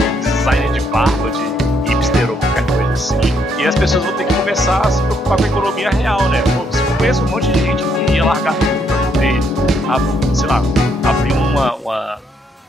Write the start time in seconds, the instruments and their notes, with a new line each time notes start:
Already playing: french horn section D3 F#3 C#4
0.00 string section A3 G#4 C#5
0.12 muted clean electric guitar stroke
0.25 fingered electric bass A#1, horn section F#3 A3 D4 A4, closed hi-hat, tambourine
0.39 muted clean electric guitar stroke, closed hi-hat
0.51 fingered electric bass B1, french horn section E3 G#3 D4, clean electric guitar D4 G#4 C#5, kick, closed hi-hat, tambourine
0.67 closed hi-hat
0.79 muted clean electric guitar stroke, closed hi-hat, tambourine
0.92 fingered electric bass F#1, clean electric guitar D4 G#4 C#5, closed hi-hat, tambourine
1.06 fingered electric bass G#1, muted clean electric guitar stroke, kick, snare, tambourine
1.19 clean electric guitar D4 G#4 C#5, closed hi-hat
1.32 clean electric guitar D4 G#4 D5, open hi-hat, tambourine
1.46 muted clean electric guitar stroke, closed hi-hat
1.59 fingered electric bass B1, muted clean electric guitar stroke, kick, closed hi-hat, tambourine
1.74 muted clean electric guitar stroke
1.86 fingered electric bass B1, clean electric guitar D4 G#4 C#5, closed hi-hat, tambourine
2.01 clean electric guitar D4 G#4 C#5, snare, closed hi-hat, tambourine
2.14 fingered electric bass B2, horn section G#3 B3 F#4 B4, kick, snare, tambourine
2.28 muted clean electric guitar stroke
2.41 fingered electric bass B1, french horn section D3 B3, horn section G#3 C#4 F#4 C#5, clean electric guitar D4 G#4 C#5, closed hi-hat, tambourine
2.56 fingered electric bass A#1, muted clean electric guitar stroke, closed hi-hat
2.68 fingered electric bass B1, clean electric guitar D4 G#4 C#5, kick, closed hi-hat, tambourine
2.95 muted clean electric guitar stroke, closed hi-hat, tambourine
3.09 fingered electric bass G#1, clean electric guitar D4 G#4 C#5, closed hi-hat
3.23 fingered electric bass B1, muted clean electric guitar stroke, kick, snare, tambourine
3.36 clean electric guitar D4 G#4 C#5, closed hi-hat
3.49 clean electric guitar D4 G#4 D5, open hi-hat, tambourine
3.63 string section G#3 F#4 C#5, muted clean electric guitar stroke, closed hi-hat
3.76 fingered electric bass D2, muted clean electric guitar stroke, kick, closed hi-hat, tambourine
3.90 string section G#3 F#4 C#5, muted clean electric guitar stroke, closed hi-hat
4.02 clean electric guitar D4 G#4 C#5, closed hi-hat, tambourine
4.17 clean electric guitar D4 G#4 C#5, closed hi-hat, tambourine
4.29 string section G#3 F#4 D5, horn section G#3 C#4 F#4 C#5, kick, snare, tambourine
4.44 muted clean electric guitar stroke, closed hi-hat
4.56 fingered electric bass A#1, horn section G#3 C#4 F#4 C#5, clean electric guitar D4 G#4 C#5, closed hi-hat, tambourine
4.71 muted clean electric guitar stroke, closed hi-hat, tambourine
4.83 fingered electric bass B1, clean electric guitar D4 G#4 C#5, kick, closed hi-hat, tambourine
4.98 closed hi-hat, tambourine
5.11 muted clean electric guitar stroke, closed hi-hat, tambourine
5.25 fingered electric bass F#1, clean electric guitar D4 G#4 C#5, closed hi-hat, tambourine
5.38 fingered electric bass G#1, muted clean electric guitar stroke, kick, snare, tambourine
5.52 clean electric guitar D4 G#4 C#5
5.64 clean electric guitar D4 G#4 D5, open hi-hat, tambourine
5.78 muted clean electric guitar stroke, closed hi-hat
5.91 fingered electric bass B1, muted clean electric guitar stroke, kick, closed hi-hat, tambourine
6.06 muted clean electric guitar stroke, closed hi-hat
6.18 fingered electric bass B1, clean electric guitar D4 G#4 C#5, closed hi-hat, tambourine
6.33 clean electric guitar D4 G#4 C#5, snare, closed hi-hat, tambourine
6.46 fingered electric bass B2, horn section G#3 C#4 F#4 C#5, kick, snare, tambourine
6.61 muted clean electric guitar stroke
6.73 fingered electric bass B1, horn section A3 C#4 G#4 C#5, clean electric guitar D4 G#4 C#5, open hi-hat, tambourine
6.87 fingered electric bass A#1, muted clean electric guitar stroke, closed hi-hat, tambourine
6.99 fingered electric bass B1, tine electric piano E3 G#3 C#4 D4 F#4, french horn section F#3 C#5, clean electric guitar F#4 G#4 C#5, kick, closed hi-hat, tambourine
7.15 closed hi-hat, tambourine
7.27 muted clean electric guitar stroke, closed hi-hat, tambourine
7.41 fingered electric bass A1, tine electric piano E3 G#3 C#4 D4 F#4, clean electric guitar F#4 G#4 C#5, closed hi-hat
7.54 fingered electric bass B1, muted clean electric guitar stroke, kick, snare, tambourine
7.67 clean electric guitar F#4 G#4 C#5
7.81 clean electric guitar F#4 G#4 D5, open hi-hat, tambourine
7.94 string section A3 G#4 C#5, muted clean electric guitar stroke, closed hi-hat
8.07 fingered electric bass C#2, muted clean electric guitar stroke, kick, closed hi-hat, tambourine
8.21 string section A3 G#4 C#5, muted clean electric guitar stroke, closed hi-hat
8.33 clean electric guitar F#4 G#4 C#5, closed hi-hat, tambourine
8.49 clean electric guitar F#4 G#4 C#5, snare, closed hi-hat
8.60 tine electric piano E3 C#4 D4 G#4 A4, horn section A3 C#4 G#4 C#5, string section A3 G#4 C#5, kick, snare, tambourine
8.75 muted clean electric guitar stroke, closed hi-hat
8.88 fingered electric bass A#1, horn section A3 C#4 G#4 C#5, clean electric guitar F#4 G#4 C#5, closed hi-hat, tambourine
9.02 muted clean electric guitar stroke, closed hi-hat, tambourine
9.14 fingered electric bass B1, tine electric piano E3 G#3 C#4 D4 F#4, french horn section E3 G#3, clean electric guitar D4 G#4 C#5, kick, closed hi-hat, tambourine
9.30 tambourine
9.41 muted clean electric guitar stroke, closed hi-hat, tambourine
9.55 fingered electric bass F#1, tine electric piano E3 G#3 C#4 D4 F#4, clean electric guitar D4 G#4 C#5, closed hi-hat, tambourine
9.68 muted clean electric guitar stroke, kick, snare, tambourine
9.82 clean electric guitar D4 G#4 C#5, closed hi-hat
9.95 fingered electric bass G#1, clean electric guitar D4 G#4 D5, open hi-hat, tambourine
10.09 muted clean electric guitar stroke, closed hi-hat
10.22 fingered electric bass B1, muted clean electric guitar stroke, kick, closed hi-hat, tambourine
10.38 clean electric guitar D4 G#4 C#5
10.48 fingered electric bass B1, tine electric piano E3 G#3 C#4 D4 F#4, muted clean electric guitar stroke, closed hi-hat, tambourine
10.63 muted clean electric guitar stroke, closed hi-hat, tambourine
10.76 fingered electric bass B2, horn section G#3 B3 F#4 B4, kick, snare, tambourine
10.92 muted clean electric guitar stroke
11.02 fingered electric bass B1, tine electric piano D3 G#3 B3 C#4 F#4, horn section G#3 C#4 F#4 C#5, french horn section B3, clean electric guitar D4 G#4 C#5, closed hi-hat, tambourine
11.17 fingered electric bass A#1, muted clean electric guitar stroke, closed hi-hat, tambourine
11.30 fingered electric bass B1, clean electric guitar D4 G#4 C#5, kick, closed hi-hat, tambourine
11.44 tambourine
11.56 muted clean electric guitar stroke, closed hi-hat, tambourine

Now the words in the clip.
designer de barba, de hipster ou qualquer coisa assim. E as pessoas vão ter que começar a se preocupar com a economia real, né? Pô, eu conheço um monte de gente que queria largar tudo pra poder, a- sei lá, abrir uma, uma,